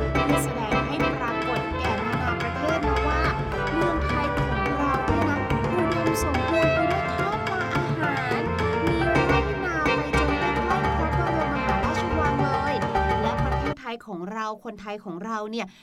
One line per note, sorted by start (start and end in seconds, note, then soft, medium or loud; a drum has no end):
0.00 0.13 C2 loud
0.00 0.13 E3 medium
0.00 0.13 E4 medium
0.00 0.13 E5 medium
0.00 high conga soft
0.15 0.26 C2 medium
0.15 0.24 C4 medium
0.15 0.24 E4 loud
0.15 0.23 E4 medium
0.15 0.24 G4 loud
0.15 0.23 G4 medium
0.15 0.23 C5 loud
0.15 low bongo medium
0.15 high conga loud
0.15 high timbale loud
0.15 claves medium
0.29 0.40 C2 medium
0.29 0.38 C4 medium
0.29 0.39 E4 medium
0.29 0.37 E4 loud
0.29 0.38 G4 medium
0.29 0.37 G4 medium
0.29 0.37 C5 medium
0.29 low bongo loud
0.29 high conga loud
0.29 high timbale loud
0.29 claves loud
0.71 0.82 C2 loud
0.71 0.80 C4 medium
0.71 0.80 E4 medium
0.71 0.79 E4 loud
0.71 0.80 G4 medium
0.71 0.79 G4 medium
0.71 0.79 C5 loud
0.71 low bongo medium
0.71 high conga loud
0.71 high timbale loud
0.71 claves loud
1.00 1.10 C2 loud
1.00 1.09 C4 medium
1.00 1.09 E4 loud
1.00 1.08 E4 loud
1.00 1.09 G4 loud
1.00 1.08 G4 loud
1.00 1.08 C5 medium
1.00 low bongo loud
1.00 high conga loud
1.00 high timbale loud
1.00 claves medium
1.28 1.51 E3 medium
1.28 1.52 E4 medium
1.28 1.43 E4 medium
1.28 1.42 A4 medium
1.28 1.52 E5 medium
1.28 high bongo medium
1.28 high conga soft
1.42 1.70 F4 medium
1.42 1.70 A4 medium
1.42 high conga soft
1.42 high timbale medium
1.42 claves medium
1.56 1.80 A3 medium
1.56 1.80 A4 medium
1.56 1.80 A5 medium
1.56 high bongo medium
1.56 high conga medium
1.56 high timbale medium
1.70 2.09 E2 medium
1.70 1.98 A4 medium
1.70 1.98 C5 medium
1.70 high conga soft
1.84 1.96 G3 medium
1.84 1.96 G4 medium
1.84 1.97 G5 medium
1.84 high bongo medium
1.84 high conga soft
1.84 low conga medium
1.84 high timbale loud
1.84 claves medium
1.98 2.21 A3 medium
1.98 2.28 F4 medium
1.98 2.22 A4 medium
1.98 2.28 A4 medium
1.98 2.22 A5 medium
1.98 high conga soft
1.98 high timbale medium
2.12 2.77 F2 medium
2.12 high bongo medium
2.12 low bongo medium
2.12 high conga medium
2.12 high timbale medium
2.27 2.41 D4 medium
2.27 2.50 F4 medium
2.27 2.41 F4 medium
2.27 2.50 F5 medium
2.27 2.50 F6 medium
2.27 high conga soft
2.40 2.55 C4 medium
2.40 2.55 F4 medium
2.40 high bongo medium
2.40 high conga soft
2.40 high timbale loud
2.40 claves medium
2.55 2.67 C4 medium
2.55 2.69 D4 medium
2.55 2.69 F4 medium
2.55 2.67 C5 medium
2.55 2.67 C6 medium
2.55 high bongo soft
2.55 high conga soft
2.69 2.78 D#4 medium
2.69 2.80 F4 medium
2.69 2.78 G4 medium
2.69 2.81 F5 medium
2.69 2.81 F6 medium
2.69 high bongo medium
2.69 high conga medium
2.69 high timbale medium
2.83 3.22 C2 loud
2.83 3.06 A3 medium
2.83 3.37 F4 medium
2.83 3.06 A4 medium
2.83 3.37 A4 medium
2.83 3.07 A5 medium
2.83 high bongo soft
2.83 high conga soft
2.83 high timbale medium
2.96 high bongo medium
2.96 high conga soft
2.96 high timbale loud
2.96 claves medium
3.11 3.23 C4 medium
3.11 3.23 C5 medium
3.11 3.23 C6 medium
3.11 high conga soft
3.11 high timbale medium
3.24 3.90 G1 medium
3.24 3.48 A3 medium
3.24 3.49 A4 medium
3.24 3.49 A5 medium
3.24 high bongo medium
3.24 low bongo medium
3.24 high conga medium
3.24 high timbale medium
3.24 low timbale medium
3.24 claves medium
3.39 high bongo soft
3.39 high conga medium
3.52 3.76 G3 medium
3.52 3.76 G4 medium
3.52 3.77 G5 medium
3.52 high bongo medium
3.52 high conga soft
3.56 3.68 G4 medium
3.56 3.68 B4 loud
3.67 3.95 G4 medium
3.67 3.95 B4 medium
3.67 high conga soft
3.67 high timbale medium
3.67 claves medium
3.81 4.05 D4 medium
3.81 4.05 D5 medium
3.81 4.05 D6 medium
3.81 high bongo medium
3.81 high conga medium
3.81 high timbale medium
3.96 4.35 D2 loud
3.96 4.25 B4 medium
3.96 4.25 D5 medium
3.96 high conga soft
4.09 4.21 B3 medium
4.09 4.21 B4 medium
4.09 4.21 B5 medium
4.09 high bongo medium
4.09 high conga soft
4.09 low conga medium
4.09 high timbale medium
4.09 claves medium
4.23 4.47 D4 medium
4.23 4.53 G4 medium
4.23 4.53 B4 loud
4.23 4.47 D5 medium
4.23 4.47 D6 medium
4.23 high conga soft
4.23 high timbale medium
4.37 5.03 C2 loud
4.37 high bongo medium
4.37 low bongo medium
4.37 high conga medium
4.37 high timbale medium
4.37 low timbale medium
4.51 4.79 E4 medium
4.51 4.75 G4 medium
4.51 4.79 G4 medium
4.51 4.75 G5 medium
4.51 4.75 G6 medium
4.51 high conga soft
4.66 high bongo medium
4.66 high conga soft
4.66 high timbale medium
4.66 claves medium
4.80 4.91 C4 medium
4.80 4.95 E4 medium
4.80 4.95 G4 medium
4.80 4.92 C5 medium
4.80 4.92 C6 medium
4.80 high bongo soft
4.80 high conga soft
4.94 5.09 E4 medium
4.94 5.06 G4 medium
4.94 5.10 A4 medium
4.94 5.06 G5 medium
4.94 5.06 G6 medium
4.94 high bongo medium
4.94 high conga medium
5.08 5.48 G2 medium
5.08 5.31 A#3 medium
5.08 5.65 G4 medium
5.08 5.31 A#4 medium
5.08 5.66 A#4 medium
5.08 5.31 A#5 medium
5.08 high bongo soft
5.08 high conga soft
5.08 high timbale loud
5.21 high bongo medium
5.21 high conga soft
5.21 low timbale loud
5.21 claves medium
5.36 5.48 C4 medium
5.36 5.48 C5 medium
5.36 5.48 C6 medium
5.36 high conga soft
5.36 low timbale medium
5.50 6.15 A2 loud
5.50 5.73 A#3 medium
5.50 5.73 A#4 medium
5.50 5.74 A#5 medium
5.50 high bongo medium
5.50 low bongo medium
5.50 high conga loud
5.50 claves medium
5.64 5.79 A4 medium
5.64 5.79 C5 medium
5.64 high bongo soft
5.64 high conga medium
5.64 low timbale medium
5.78 6.01 E3 medium
5.78 6.02 E4 medium
5.78 5.94 A4 medium
5.78 5.94 D5 medium
5.78 6.02 E5 medium
5.78 high bongo medium
5.78 high conga soft
5.92 6.33 A4 medium
5.92 6.33 C5 loud
5.92 high conga soft
5.92 high timbale loud
5.92 claves medium
6.06 6.29 A3 medium
6.06 6.29 A4 medium
6.06 6.30 A5 medium
6.06 high bongo medium
6.06 high conga loud
6.06 high timbale medium
6.20 6.60 E2 medium
6.20 high conga soft
6.34 6.46 G3 medium
6.34 6.46 G4 medium
6.34 6.49 A4 medium
6.34 6.49 C5 loud
6.34 6.46 G5 medium
6.34 high bongo medium
6.34 high conga soft
6.34 low conga medium
6.34 high timbale loud
6.34 claves medium
6.48 6.71 A3 medium
6.48 6.71 A4 medium
6.48 6.76 C5 medium
6.48 6.76 E5 loud
6.48 6.72 A5 medium
6.48 high conga soft
6.48 high timbale medium
6.62 7.28 F2 medium
6.62 high bongo medium
6.62 low bongo medium
6.62 high conga loud
6.62 high timbale medium
6.76 6.99 F4 medium
6.76 7.31 D5 medium
6.76 7.00 F5 medium
6.76 7.30 F5 medium
6.76 7.00 F6 medium
6.76 high conga soft
6.91 high bongo medium
6.91 high conga soft
6.91 high timbale medium
6.91 claves medium
7.05 7.16 C4 medium
7.05 7.17 C5 medium
7.05 7.17 C6 medium
7.05 high bongo soft
7.05 high conga soft
7.18 7.30 F4 medium
7.18 7.30 F5 medium
7.18 7.31 F6 medium
7.18 high bongo medium
7.18 high conga medium
7.18 high timbale medium
7.32 7.72 A2 medium
7.32 7.56 A3 medium
7.32 7.56 A4 medium
7.32 7.56 A5 medium
7.32 high bongo soft
7.32 high conga soft
7.32 high timbale medium
7.47 high bongo medium
7.47 high conga soft
7.47 high timbale loud
7.47 claves medium
7.61 7.72 C4 medium
7.61 7.73 C5 medium
7.61 7.73 C6 medium
7.61 high conga soft
7.61 high timbale medium
7.74 8.40 A#2 medium
7.74 7.98 A3 medium
7.74 7.98 A4 medium
7.74 7.98 A5 medium
7.74 high bongo medium
7.74 low bongo loud
7.74 high conga medium
7.74 high timbale medium
7.74 claves medium
7.89 high bongo soft
7.89 high conga medium
8.02 8.26 F3 medium
8.02 8.26 F4 medium
8.02 8.18 F4 medium
8.02 8.26 F5 medium
8.02 high bongo medium
8.02 high conga soft
8.06 8.18 A4 medium
8.17 8.44 F4 medium
8.17 8.45 A4 loud
8.17 high conga soft
8.17 high timbale medium
8.17 claves medium
8.31 8.54 A#3 medium
8.31 8.54 A#4 medium
8.31 8.54 A#5 medium
8.31 high bongo medium
8.31 high conga medium
8.31 high timbale medium
8.45 8.85 F2 loud
8.45 8.61 A4 medium
8.45 8.61 C5 medium
8.45 high conga soft
8.59 8.71 A3 medium
8.59 8.71 A4 medium
8.59 9.03 A#4 medium
8.59 9.03 D5 loud
8.59 8.71 A5 medium
8.59 high bongo medium
8.59 high conga soft
8.59 low conga medium
8.59 high timbale loud
8.59 claves medium
8.73 8.96 A#3 medium
8.73 8.97 A#4 medium
8.73 8.97 A#5 medium
8.73 high conga soft
8.73 high timbale medium
8.87 9.14 C2 loud
8.87 high bongo medium
8.87 low bongo medium
8.87 high conga medium
8.87 high timbale medium
9.01 9.13 G4 medium
9.01 9.15 C5 medium
9.01 9.16 E5 loud
9.01 9.13 G5 medium
9.01 9.13 G6 medium
9.01 high conga soft
9.15 9.26 C2 loud
9.15 9.24 G4 loud
9.15 9.23 G4 loud
9.15 9.24 A#4 loud
9.15 9.23 A#4 loud
9.15 9.24 C5 loud
9.15 9.23 C5 medium
9.15 low bongo medium
9.15 high conga loud
9.15 high timbale loud
9.15 claves loud
9.29 9.40 C2 loud
9.29 9.38 G4 loud
9.29 9.38 A#4 loud
9.29 9.38 C5 medium
9.29 9.38 C5 loud
9.29 low bongo loud
9.29 high conga loud
9.29 high timbale loud
9.29 claves medium
9.85 9.96 C2 loud
9.85 9.95 G4 medium
9.85 9.93 G4 loud
9.85 9.95 A#4 loud
9.85 9.93 A#4 loud
9.85 9.95 C5 loud
9.85 9.93 C5 loud
9.85 low bongo loud
9.85 high conga loud
9.85 high timbale loud
9.85 claves loud
10.13 10.24 C2 loud
10.13 10.23 G4 medium
10.13 10.21 G4 medium
10.13 10.23 A#4 loud
10.13 10.21 A#4 loud
10.13 10.23 C5 loud
10.13 10.21 C5 loud
10.13 low bongo loud
10.13 high conga loud
10.13 high timbale medium
10.13 claves loud
10.27 10.51 G3 medium
10.27 10.56 A#3 medium
10.27 10.55 D4 loud
10.27 10.51 G4 medium
10.27 10.52 G5 medium
10.27 cowbell loud
10.27 high conga soft
10.27 low agogo medium
10.42 high conga soft
10.42 low agogo loud
10.42 claves medium
10.55 10.68 A#3 medium
10.55 10.68 A#4 medium
10.55 10.68 D5 medium
10.55 cowbell medium
10.55 high conga medium
10.55 low agogo medium
10.70 11.09 D2 loud
10.70 10.93 G3 loud
10.70 11.38 G3 medium
10.70 11.37 A#3 medium
10.70 10.93 G4 medium
10.70 10.94 G5 loud
10.70 cowbell medium
10.70 high conga soft
10.70 low agogo medium
10.84 cowbell loud
10.84 high conga soft
10.84 low conga medium
10.84 low agogo loud
10.84 claves medium
10.98 11.22 A#3 medium
10.98 11.22 A#4 medium
10.98 11.22 D5 medium
10.98 high conga soft
11.12 11.77 C2 loud
11.12 cowbell medium
11.12 high conga loud
11.12 low agogo medium
11.25 11.49 G3 medium
11.25 11.50 G4 medium
11.25 11.50 G5 medium
11.25 cowbell medium
11.25 high conga soft
11.25 low agogo medium
11.40 11.49 G3 medium
11.40 11.48 A#3 medium
11.40 cowbell medium
11.40 high conga soft
11.40 low agogo loud
11.40 claves medium
11.54 11.82 A3 medium
11.54 11.66 A#3 medium
11.54 11.81 C4 medium
11.54 11.66 A#4 medium
11.54 11.67 C5 medium
11.54 high conga soft
11.68 11.80 G3 medium
11.68 11.80 G4 medium
11.68 11.80 G5 medium
11.68 cowbell medium
11.68 high conga loud
11.68 low agogo medium
11.82 12.09 G2 loud
11.82 12.06 A#3 medium
11.82 12.06 A#4 medium
11.82 12.06 C5 medium
11.82 cowbell medium
11.82 high conga soft
11.96 cowbell loud
11.96 high conga soft
11.96 low agogo loud
11.96 claves medium
12.10 12.24 F2 medium
12.10 12.34 A#3 medium
12.10 12.34 A#4 medium
12.10 12.34 C5 medium
12.10 high conga soft
12.25 12.90 G2 loud
12.25 cowbell medium
12.25 high conga medium
12.25 low timbale medium
12.25 low agogo loud
12.25 claves medium
12.38 12.50 G3 medium
12.38 12.51 G4 medium
12.38 12.51 G5 medium
12.38 high conga medium
12.38 low agogo medium
12.52 12.76 G3 medium
12.52 12.76 G4 medium
12.52 12.77 G5 medium
12.52 cowbell loud
12.52 high conga soft
12.52 low agogo medium
12.66 high conga soft
12.66 low agogo loud
12.66 claves medium
12.81 12.93 A#3 medium
12.81 12.93 A#4 medium
12.81 12.93 D5 medium
12.81 cowbell medium
12.81 high conga loud
12.81 low agogo medium
12.95 13.35 D2 medium
12.95 13.18 G3 medium
12.95 13.18 G4 loud
12.95 13.18 G5 medium
12.95 cowbell medium
12.95 high conga soft
12.95 low agogo medium
13.09 cowbell loud
13.09 high conga soft
13.09 low conga medium
13.09 low agogo loud
13.09 claves medium
13.23 13.47 A#3 medium
13.23 13.47 A#4 medium
13.23 13.47 D5 medium
13.23 high conga soft
13.37 13.74 C2 loud
13.37 cowbell medium
13.37 high conga medium
13.37 low agogo medium
13.51 13.74 G3 medium
13.51 13.74 G4 medium
13.51 13.74 G5 medium
13.51 cowbell medium
13.51 high conga soft
13.51 low agogo medium
13.65 cowbell loud
13.65 high conga soft
13.65 low agogo medium
13.65 claves medium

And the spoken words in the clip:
เพื่อแสดงให้ปรากฏแก่นานาประเทศนะว่าเมืองไทยของเราเนี่ยนะอุดมสมบูรณ์ไปด้วยข้าวปลาอาหารมีไร่นาไปจนใกล้ๆ พระบรมมหาราชวังเลยและประเทศไทยของเราคนไทยของเราเนี่ย